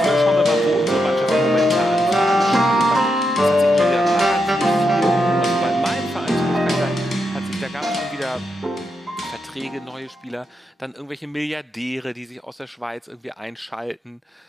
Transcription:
0.04 upright bass C2, tenor saxophone D3, ride
0.08 vibraphone D5
0.32 kick
0.45 upright bass A1, tenor saxophone A#2, snare, hi-hat pedal, ride
0.49 vibraphone A#4
0.73 kick
0.86 upright bass G1, tenor saxophone C3, upright piano G3 C4 F4 A#4, ride
0.92 vibraphone C5
1.15 muted upright bass stroke
1.28 upright bass F1, tenor saxophone D#3, upright piano A3 D#4 G4 C5, ride
1.33 vibraphone D#5
1.56 snare
1.70 upright bass A1, tenor saxophone F3, vibraphone F5, hi-hat pedal, ride
1.98 ride
2.07 tenor saxophone F#3, vibraphone F#5
2.11 upright bass A#1, tenor saxophone G3, ride
2.16 vibraphone G5
2.26 snare
2.39 snare
2.52 upright bass C2, upright piano A#3 D4 G4 C5, tenor saxophone A#3, snare, ride
2.59 vibraphone A#5
2.66 upright bass A#1
2.80 upright bass F1, kick, ride
2.94 upright bass D2, tenor saxophone C4, hi-hat pedal
2.99 vibraphone C6
3.21 ride
3.36 upright bass G2, tenor saxophone D3, ride
3.41 vibraphone D5
3.78 upright bass F2, tenor saxophone F3, ride
3.82 vibraphone F5
4.05 snare
4.19 upright bass D#2, tenor saxophone G3, vibraphone G5, hi-hat pedal, ride
4.47 tenor saxophone G3, vibraphone G5, kick
4.60 upright bass C#2, tenor saxophone F3, upright piano A3 D4 G4 C5, vibraphone F5, ride
4.88 tenor saxophone G3, vibraphone G5
5.02 upright bass C2, tenor saxophone F3, upright piano F#3 B3 E4 A4, ride
5.06 vibraphone F5
5.30 upright piano G3 C4 F4 A#4
5.44 upright bass A1, hi-hat pedal, ride
5.85 upright bass G1, hi-hat pedal, ride
6.27 upright bass F1, upright piano F3 A#3 D#4 G4, ride
6.55 upright piano D#5
6.69 upright bass C2, upright piano D5, hi-hat pedal, ride
6.97 ride
7.11 upright bass G2, ride
7.52 upright bass F2, ride
7.81 upright piano F5, muted upright bass stroke, snare
7.94 upright bass D#2, upright piano D#5, hi-hat pedal, ride
8.22 ride
8.35 upright bass G2
8.63 upright piano G3 C4 F4 A4
8.77 upright bass F2, ride
9.07 upright piano C6
9.18 upright bass D#2, hi-hat pedal, ride
9.23 upright piano A#5
9.59 upright bass D2, upright piano F3 A#3 D#4 G4, ride
9.64 upright piano A#4 F5 G5 A#5
9.88 snare
10.01 upright bass A#1, ride
10.07 upright piano C5 F5 G5 C6
10.31 upright piano A#4 F5 G5 A#5
10.42 upright bass A1, upright piano F3 A#3 D#4 G4, hi-hat pedal, ride
10.85 upright bass G1, snare, hi-hat pedal
10.99 snare
11.11 upright piano F3 A#3 D#4 G4, snare

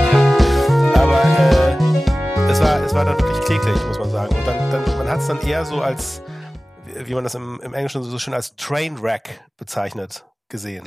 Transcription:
Already playing: french horn section C#3 B3 F4, horn section B3 F4 G#4 B4, string section F4 F5
0.12 fingered electric bass C#3, flugelhorn G#4, open hi-hat
0.38 fingered electric bass C#2, kick, snare, closed hi-hat
0.54 string section C#4 C#5
0.67 fingered electric bass C#3, flugelhorn A#4, open hi-hat
0.82 string section D#4 D#5
0.95 fingered electric bass D#2, french horn section D#3 C#4 F#4 F5, horn section C#4 F#4 A#4 C#5, flugelhorn A#4, kick, closed hi-hat
1.24 fingered electric bass D#3, string section F4 F5, open hi-hat
1.38 fingered electric bass D#3
1.51 fingered electric bass D#2, string section D#4 D#5, flugelhorn F#4, kick, snare, closed hi-hat
1.66 string section C#4 C#5
1.80 fingered electric bass D#3, string section B3 B4, open hi-hat
1.94 string section C#4 C#5
2.07 fingered electric bass F#1, french horn section F#3 D#4 C#5, horn section C#4 F#4 A#4 C#5, kick, closed hi-hat
2.36 fingered electric bass F#2, flugelhorn G#4, open hi-hat
2.62 fingered electric bass F#1, kick, snare, closed hi-hat
2.91 fingered electric bass F#2, flugelhorn A#4, open hi-hat
3.18 fingered electric bass G#1, french horn section G#3 F#4 B4, horn section D#4 B4 D#5, flugelhorn B4, kick, closed hi-hat
3.47 fingered electric bass G#2, flugelhorn B4, open hi-hat
3.62 fingered electric bass G#2
3.75 fingered electric bass G#1, kick, snare, closed hi-hat
4.03 fingered electric bass G#2, open hi-hat
4.31 fingered electric bass C#2, french horn section C#3 B3 G#4, horn section F4 B4 C#5 F5, string section F4 F5, kick, closed hi-hat
4.59 fingered electric bass C#3, flugelhorn G#4, open hi-hat
4.85 fingered electric bass C#2, kick, snare, closed hi-hat
5.01 string section C#4 C#5
5.14 fingered electric bass C#3, flugelhorn A#4, open hi-hat
5.29 string section D#4 D#5
5.42 fingered electric bass D#2, french horn section D#3 C#4 F#4, horn section F#4 A#4 C#5 F#5, flugelhorn A#4, kick, closed hi-hat
5.71 fingered electric bass D#3, string section F4 F5, open hi-hat
5.86 fingered electric bass D#3
5.99 fingered electric bass D#2, string section D#4 D#5, flugelhorn F#4, kick, snare, closed hi-hat
6.13 string section C#4 C#5
6.27 fingered electric bass D#3, string section D#4 D#5, open hi-hat
6.40 string section F#4 F#5
6.55 fingered electric bass F#1, french horn section F#3 D#4 C#5, horn section C#4 F#4 A#4 C#5, kick, closed hi-hat
6.83 fingered electric bass F#2, flugelhorn G#4, open hi-hat
7.09 fingered electric bass F#1, kick, snare, closed hi-hat
7.39 fingered electric bass F#2, flugelhorn A#4, open hi-hat
7.66 fingered electric bass G#1, french horn section G#3 F#4 B4, horn section B3 D#4 F#4 B4, flugelhorn D#4, kick, closed hi-hat
7.94 fingered electric bass G#2, open hi-hat
8.10 fingered electric bass G#2
8.23 kick, snare
8.51 fingered electric bass G#2, mid tom
8.65 floor tom

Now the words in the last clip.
Ja. Aber äh, es war, es war dann wirklich kläglich, muss man sagen. Und dann, dann, man hat es dann eher so als, wie man das im, im Englischen so schön als Trainwreck bezeichnet gesehen.